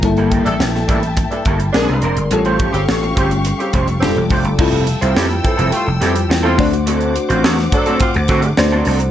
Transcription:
<<
  \new Staff \with { instrumentName = "String section" } { \time 4/4 \key f \major \tempo 4 = 105 <e'' g'' a''>2. <aes' d'' c'''>4 | <g' eis'' cis'''>2. <a' g'' d'''>4 | <a' g'' e'''>2.~ <a' g'' e'''>8 <c'' fis'' d'''>8~ | <c'' fis'' d'''>1 | }
  \new Staff \with { instrumentName = "Clean electric guitar" } { \time 4/4 \key f \major r16 <g bes e' a'>16 <g bes e' a'>16 r8. <g bes e' a'>16 r8. <g bes e' a'>16 r8. <aes c' d' bes'>16 r16 | r16 <a cis' g' bis'>16 <a cis' g' bis'>16 r8. <a cis' g' bis'>16 r8. <a cis' g' bis'>16 r8. <a d' g' c''>16 r16 | <g c' e' a'>8 r16 <g c' e' c''>16 <g c' e' a'>16 r8 <g c' e' a'>16 r8 <g c' e' a'>16 r8 <g c' e' a'>16 <a c' fis' a'>16 r16 | <a c' fis' a'>8 r16 <a c' fis' c''>16 <a c' fis' a'>16 r8 <a c' fis' a'>16 r8 <a c' fis' a'>16 r8 <fis c' d' a'>16 <fis c' d' a'>16 r16 | }
  \new Staff \with { instrumentName = "FM electric piano" } { \time 4/4 \key f \major <g bes e' a'>2. <aes c' d' bes'>4 | <g bis cis' eis' a'>2. <g d' f' a'>4 | <g e' f' a'>2.~ <g e' f' a'>8 <a d' fis' c''>8~ | <a d' fis' c''>2. <a d' fis' c''>4 | }
  \new Staff \with { instrumentName = "Horn section" } { \time 4/4 \key f \major r8. <e d' a'>16 r8 <e d' a'>16 r8 <e d' a'>16 r8 <f d' aes'>8 r8 | r8. <cis bis g'>16 r8 <cis bis g'>16 r8 <cis bis g'>16 r8 <d c' g'>8 r8 | r8. <c a f'>16 <e c' g'>16 r16 <e c' a'>8 <c a f'>16 r16 <e c' g'>8 r16 <c' f'>8 r16 | r8. <c' f'>16 <d c' fis'>16 r16 <fis d' a'>8 <c' f'>16 r16 <d c' fis'>8 r4 | }
  \new Staff \with { instrumentName = "Slap bass" } { \clef bass \time 4/4 \key f \major g,,8. a,,16 bes,,8 a,,8. r16 g,,8 bes,,16 c,16 f,,16 g,,16 | a,,8. g,,16 a,,8 g,,8. r16 eis,,8 f,,16 e,,16 f,,16 g,,16 | f,,8. c,16 f,8 r16 f,,16 r16 f,,16 f,8 e,8 d,8~ | d,8. a,,16 e,8 r8. d,16 d8 d,8 c,8 | }
  \new DrumStaff \with { instrumentName = "Drums" } \drummode { \time 4/4 <hh bd>16 hh16 <hh bd>16 hh16 sn16 sn16 <hh bd>16 hh16 <hh bd>16 hh16 <hh bd>16 hh16 sn8 hh16 hh16 | hh16 hh16 <hh bd>16 hh16 sn16 hh16 <hh bd>16 hh16 hh16 hh16 <hh bd>16 hh16 sn16 hh16 <hho bd>16 hh16 | <cymc bd>16 hh16 hh16 hh16 sn16 hh16 <hh bd>16 hh16 hh8 <hh sn>16 hh16 sn8 <hho bd>16 hh16 | hh16 hh16 hh16 hh16 sn16 <hh sn>16 <hh bd>16 hh16 <hh bd>16 hh16 <hh bd sn>16 hh16 sn16 hh16 hho16 hh16 | }
>>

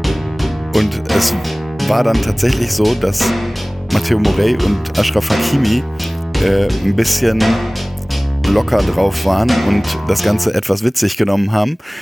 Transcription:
<<
  \new Staff \with { instrumentName = "Picked electric bass" } { \clef bass \time 6/8 \key cis \dorian \tempo 4. = 57 dis,8 dis,8 dis,8 dis,8 dis,8 cis8 | fis,,8 fis,,8 fis,,8 fis,,8 fis,,8 e,8 | dis,8 dis,8 dis,8 dis,8 dis,8 e,8 | fis,,8 fis,,8 fis,,8 fis,,8 fis,,8 cis,8 |
dis,8 dis,8 dis,8 dis,8 dis,8 eis,8 | }
  \new DrumStaff \with { instrumentName = "Drums" } \drummode { \time 6/8 <hh bd>8 <hh bd>8 hh8 <hh sn>8 hh8 hh8 | <hh bd>8 <hh bd>8 hh8 <hh sn>8 hh8 hh8 | <hh bd>8 <hh bd>8 hh8 <hh sn>8 hh8 hh8 | <hh bd>8 <hh bd>8 hh8 <hh sn>8 hh8 hh8 |
<hh bd>8 <hh bd>8 hh8 <hh sn>8 hh8 hh8 | }
>>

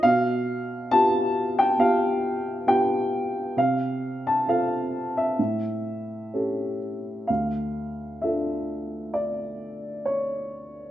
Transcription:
\new Staff \with { instrumentName = "Upright piano" } { \time 4/4 \key a \phrygian \tempo 4 = 66 << { f''4 a''8. g''16 f''4 g''4 | f''8. a''16 f''8. e''4.~ e''16 r8 | \key d \minor f''4 e''4 d''4 cis''4 | } \\ { b,4 <b f' g'>4 <b f' g'>4 <b f' g'>4 | c4 <c' f' a'>4 a,4 <cis' g' a'>4 | d,4 <d' f' a'>2. | } >> }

